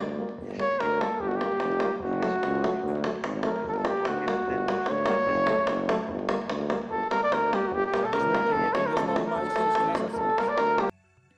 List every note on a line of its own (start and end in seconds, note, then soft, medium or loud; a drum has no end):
0.00 0.22 D2 medium
0.09 davul high soft
0.17 0.25 G3 medium
0.17 0.27 A#3 medium
0.29 davul high soft
0.38 0.63 G1 medium
0.38 davul low medium
0.51 davul high soft
0.58 0.67 G3 medium
0.58 0.69 A#3 soft
0.58 0.81 C#5 loud
0.58 davul high medium
0.71 davul high soft
0.80 1.03 D2 medium
0.80 1.03 A#4 loud
0.80 davul high medium
0.92 davul high soft
0.99 1.08 G3 medium
0.99 1.09 A#3 medium
0.99 1.22 A4 medium
0.99 davul high medium
1.20 1.44 G1 loud
1.20 1.30 G4 medium
1.20 davul low medium
1.28 1.37 F#4 medium
1.28 davul high soft
1.36 1.97 G4 loud
1.40 1.49 G3 medium
1.40 1.50 A#3 medium
1.40 davul high medium
1.52 davul high soft
1.60 1.85 F1 medium
1.60 davul high medium
1.72 davul high soft
1.80 1.90 G3 medium
1.80 1.89 A#3 medium
1.80 davul high medium
1.97 2.03 G4 medium
1.97 davul low loud
2.02 2.25 F#1 loud
2.02 3.04 F#4 medium
2.13 davul high soft
2.21 2.31 F#3 medium
2.21 2.30 A3 medium
2.21 davul high medium
2.36 davul high soft
2.43 2.66 C#2 medium
2.43 davul high medium
2.55 davul high soft
2.63 2.72 F#3 medium
2.63 2.71 A3 medium
2.63 davul high medium
2.83 3.07 D2 loud
2.83 davul low medium
2.95 davul high soft
3.03 3.13 F#3 medium
3.03 3.12 A3 medium
3.03 davul high medium
3.16 davul high soft
3.24 3.48 G#1 medium
3.24 davul high medium
3.36 davul high soft
3.43 3.55 F#3 medium
3.43 3.52 A3 medium
3.43 3.65 A#4 medium
3.43 davul high medium
3.56 davul high soft
3.64 3.89 G1 medium
3.64 3.75 A4 medium
3.64 davul low loud
3.73 3.79 A#4 medium
3.73 davul high soft
3.78 3.88 A4 medium
3.85 3.94 G3 medium
3.85 3.93 A#3 medium
3.85 4.10 G4 medium
3.85 davul high medium
3.97 davul high soft
4.05 4.30 D2 loud
4.05 4.91 F#4 medium
4.05 davul high medium
4.18 davul high soft
4.26 4.35 G3 medium
4.26 4.34 A#3 medium
4.26 davul high medium
4.47 4.69 G1 loud
4.47 davul low medium
4.58 davul high soft
4.67 4.76 G3 medium
4.67 4.76 A#3 medium
4.67 davul high medium
4.78 davul high soft
4.86 5.09 D2 loud
4.86 5.90 C#5 loud
4.86 davul high medium
4.98 davul high soft
5.06 5.15 G3 medium
5.06 5.16 A#3 medium
5.06 davul high medium
5.27 5.50 F#1 loud
5.27 davul low loud
5.38 davul high soft
5.47 5.56 F#3 medium
5.47 5.57 A3 medium
5.47 davul high medium
5.59 davul high soft
5.67 5.91 F#1 loud
5.67 davul high medium
5.80 davul high soft
5.89 5.98 F#3 medium
5.89 5.97 A3 medium
5.89 davul high medium
6.09 6.32 G1 medium
6.09 davul low loud
6.19 davul high soft
6.29 6.38 G3 medium
6.29 6.38 A#3 medium
6.29 davul high medium
6.41 davul high soft
6.50 6.73 D2 loud
6.50 davul high medium
6.61 davul high soft
6.70 6.78 G3 medium
6.70 6.78 A#3 medium
6.70 davul high medium
6.82 davul high soft
6.91 7.02 G1 medium
6.91 7.10 A4 loud
6.91 davul low medium
7.03 davul high soft
7.10 7.19 G3 medium
7.10 7.20 A#3 medium
7.10 7.21 A#4 loud
7.10 davul high medium
7.23 7.35 D5 loud
7.23 davul high soft
7.32 7.54 D2 medium
7.32 7.56 A#4 loud
7.32 davul high medium
7.51 7.61 G3 medium
7.51 7.59 A#3 medium
7.51 7.69 G4 medium
7.51 davul high medium
7.68 7.75 F#4 medium
7.72 7.83 G1 loud
7.72 7.85 G4 loud
7.72 davul low loud
7.84 8.06 G4 medium
7.84 davul high soft
7.93 8.02 G3 medium
7.93 8.01 A#3 medium
7.93 davul high medium
8.05 8.15 A4 medium
8.05 davul high soft
8.13 8.36 C#2 medium
8.13 8.54 A#4 loud
8.13 davul high medium
8.33 8.41 G3 medium
8.33 8.42 A#3 medium
8.33 davul high medium
8.52 8.65 F#1 loud
8.52 8.75 A4 loud
8.52 davul low medium
8.66 davul high soft
8.73 8.83 F#3 medium
8.73 8.83 A3 medium
8.73 8.88 C#5 loud
8.73 davul high medium
8.87 8.96 A#4 medium
8.87 davul high soft
8.95 9.18 C#2 loud
8.95 9.06 A4 medium
8.95 davul high medium
9.07 9.16 A4 medium
9.15 9.24 F#3 medium
9.15 9.23 A3 medium
9.15 davul high medium
9.26 9.36 A#4 medium
9.35 9.48 D2 loud
9.35 9.97 A4 loud
9.35 9.97 A4 medium
9.35 davul low medium
9.47 davul high soft
9.55 9.64 F#3 medium
9.55 9.64 A3 medium
9.55 davul high medium
9.67 davul high soft
9.75 10.00 A1 medium
9.75 davul high medium
9.86 davul high soft
9.95 10.05 F#3 medium
9.95 10.06 A3 medium
9.95 davul high medium
10.08 davul high soft
10.14 10.39 A4 loud
10.14 10.19 A#4 medium
10.14 10.21 A#4 medium
10.14 davul low loud
10.19 10.30 G1 medium
10.19 10.41 A4 medium
10.30 davul high soft
10.38 10.46 G3 medium
10.38 10.46 A#3 medium
10.38 10.50 A#4 medium
10.38 10.51 A#4 medium
10.38 davul high medium
10.48 10.59 D5 medium
10.48 davul high soft
10.57 10.81 D2 medium
10.57 10.82 A#4 medium
10.57 10.82 A#4 loud
10.57 davul high medium
10.78 10.88 G3 medium
10.78 10.89 A#3 medium
10.78 10.89 G4 medium
10.78 10.90 G4 medium
10.78 davul high medium